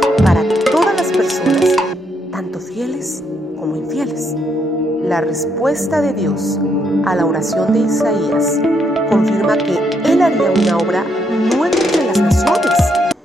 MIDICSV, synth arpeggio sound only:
0, 0, Header, 1, 2, 480
1, 0, Start_track
1, 0, Tempo, 638298
1, 1459, Time_signature, 4, 2, 24, 8
1, 9867, End_track
2, 0, Start_track
2, 0, Title_t, "Synth arpeggio sound"
2, 0, Program_c, 0, 84
2, 19, Note_on_c, 0, 73, 105
2, 72, Note_off_c, 0, 73, 0
2, 139, Note_on_c, 0, 56, 102
2, 228, Note_off_c, 0, 56, 0
2, 379, Note_on_c, 0, 69, 104
2, 468, Note_off_c, 0, 69, 0
2, 619, Note_on_c, 0, 69, 78
2, 708, Note_off_c, 0, 69, 0
2, 859, Note_on_c, 0, 66, 78
2, 973, Note_off_c, 0, 66, 0
2, 1099, Note_on_c, 0, 61, 104
2, 1153, Note_off_c, 0, 61, 0
2, 1219, Note_on_c, 0, 66, 103
2, 1333, Note_off_c, 0, 66, 0
2, 5419, Note_on_c, 0, 64, 100
2, 5533, Note_off_c, 0, 64, 0
2, 5659, Note_on_c, 0, 76, 97
2, 5712, Note_off_c, 0, 76, 0
2, 5779, Note_on_c, 0, 57, 100
2, 5868, Note_off_c, 0, 57, 0
2, 6019, Note_on_c, 0, 74, 96
2, 6108, Note_off_c, 0, 74, 0
2, 6259, Note_on_c, 0, 74, 78
2, 6348, Note_off_c, 0, 74, 0
2, 6499, Note_on_c, 0, 64, 100
2, 6613, Note_off_c, 0, 64, 0
2, 6739, Note_on_c, 0, 76, 100
2, 6792, Note_off_c, 0, 76, 0
2, 6859, Note_on_c, 0, 57, 101
2, 6948, Note_off_c, 0, 57, 0
2, 7099, Note_on_c, 0, 74, 98
2, 7188, Note_off_c, 0, 74, 0
2, 7339, Note_on_c, 0, 69, 75
2, 7428, Note_off_c, 0, 69, 0
2, 7579, Note_on_c, 0, 61, 97
2, 7693, Note_off_c, 0, 61, 0
2, 7819, Note_on_c, 0, 73, 100
2, 7872, Note_off_c, 0, 73, 0
2, 7939, Note_on_c, 0, 56, 99
2, 8028, Note_off_c, 0, 56, 0
2, 9139, Note_on_c, 0, 56, 105
2, 9228, Note_off_c, 0, 56, 0
2, 9379, Note_on_c, 0, 75, 102
2, 9468, Note_off_c, 0, 75, 0
2, 9619, Note_on_c, 0, 75, 84
2, 9708, Note_off_c, 0, 75, 0
2, 9867, End_track
0, 0, End_of_file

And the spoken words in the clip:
para todas las personas, tanto fieles como infieles. La respuesta de Dios a la oración de Isaías confirma que Él haría una obra nueva entre las naciones.